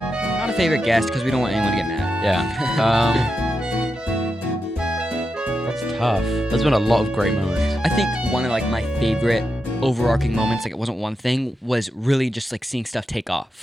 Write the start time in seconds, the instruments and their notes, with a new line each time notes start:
Already playing: upright bass F#1, clarinet D#5, violin G#5
0.12 clarinet D#5, violin F#5
0.23 steel-string acoustic guitar B2 F#3 A3 D#4 F#4 B4
0.44 steel-string acoustic guitar A3 D#4 F#4, clarinet B4, violin E5
0.57 upright bass E2, steel-string acoustic guitar E3 G#3 B3 E4 G#4
0.81 clarinet B4, violin D5
0.94 steel-string acoustic guitar E3 G#3 B3 E4 G#4, clarinet G#4, violin C#5
1.17 clarinet B4, violin D5
1.28 upright bass B1, steel-string acoustic guitar E3 G#3 B3 E4 G#4, clarinet B4
1.32 violin E5
1.52 clarinet E5, violin G#5
1.63 steel-string acoustic guitar E3 G#3 B3 E4 G#4
1.84 steel-string acoustic guitar B3 E4 G#4
1.97 upright bass F#2, steel-string acoustic guitar C#3 E3 F#3 A3 C#4 E4 F#4 A4
2.01 clarinet F#5, violin A5
2.32 steel-string acoustic guitar C#3 E3 F#3 A3 C#4 E4 F#4 A4
2.56 clarinet F#5, violin B5
2.67 upright bass C#2, steel-string acoustic guitar C#3 E3 F#3 A3 C#4 E4 F#4 A4
2.93 clarinet F#5, violin A5
3.01 steel-string acoustic guitar C#3 E3 F#3 A3 C#4 E4 F#4 A4
3.24 steel-string acoustic guitar A3 C#4 F#4, clarinet E5
3.28 violin G#5
3.37 upright bass B1, steel-string acoustic guitar B2 E3 A3 E4 F#4 B4
3.60 clarinet B4, violin F#5
3.71 steel-string acoustic guitar B2 E3 A3 E4 F#4 B4
3.94 clarinet B4, violin E5
4.06 upright bass F#2, steel-string acoustic guitar B2 E3 A3 E4 F#4 B4
4.41 steel-string acoustic guitar B2 E3 A3 E4 F#4 B4
4.62 steel-string acoustic guitar A3 E4 F#4
4.75 upright bass E2, steel-string acoustic guitar E3 B3 D4 G#4 B4, clarinet E5, violin G#5
4.98 clarinet B4, violin E5
5.11 steel-string acoustic guitar E3 B3 D4 G#4 B4
5.34 clarinet G#4, violin C#5
5.46 upright bass B1, steel-string acoustic guitar E3 B3 D4 G#4 B4
5.68 clarinet B4, violin D5
5.81 steel-string acoustic guitar E3 B3 D4 G#4 B4
6.03 steel-string acoustic guitar B3 D4 G#4, clarinet A4, violin C#5
6.16 upright bass A1, steel-string acoustic guitar C#3 E3 A3 C#4 E4 A4
6.50 steel-string acoustic guitar C#3 E3 A3 C#4 E4 A4
6.86 upright bass B1, steel-string acoustic guitar C#3 E3 A3 C#4 E4 A4
7.20 upright bass C#2, steel-string acoustic guitar C#3 E3 A3 C#4 E4 A4, violin C#5
7.41 steel-string acoustic guitar A3 C#4 A4, violin D5
7.56 upright bass D2, steel-string acoustic guitar D3 F#3 A3 D4 F#4 B4
7.79 violin G#5
7.90 upright bass B1, steel-string acoustic guitar D3 F#3 A3 D4 F#4 B4
8.15 violin F#5
8.24 upright bass E2, steel-string acoustic guitar D3 F#3 A3 D4 F#4 B4
8.49 violin E5
8.59 upright bass D2, steel-string acoustic guitar D3 F#3 A3 D4 F#4 B4, violin D5
8.82 steel-string acoustic guitar A3 D4 F#4 B4, violin C#5
8.95 upright bass C#2, steel-string acoustic guitar C#3 E3 F#3 A#3 C#4 E4 F#4 A#4
9.29 upright bass B1, steel-string acoustic guitar C#3 E3 F#3 A#3 C#4 E4 F#4 A#4
9.64 upright bass A#1, steel-string acoustic guitar C#3 E3 F#3 A#3 C#4 E4 F#4 A#4
9.86 muted upright bass stroke
9.99 upright bass C#2, steel-string acoustic guitar C#3 E3 F#3 A#3 C#4 E4 F#4 A#4
10.19 steel-string acoustic guitar A#3 C#4 F#4
10.34 upright bass B1, steel-string acoustic guitar B2 F#3 A3 D4 F#4 B4, violin A5
10.55 muted upright bass stroke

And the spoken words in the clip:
Not a favorite guest because we don't want anyone to get mad. Yeah. Um. that's tough. There's been a lot of great moments. I think one of like my favorite overarching moments, like it wasn't one thing, was really just like seeing stuff take off.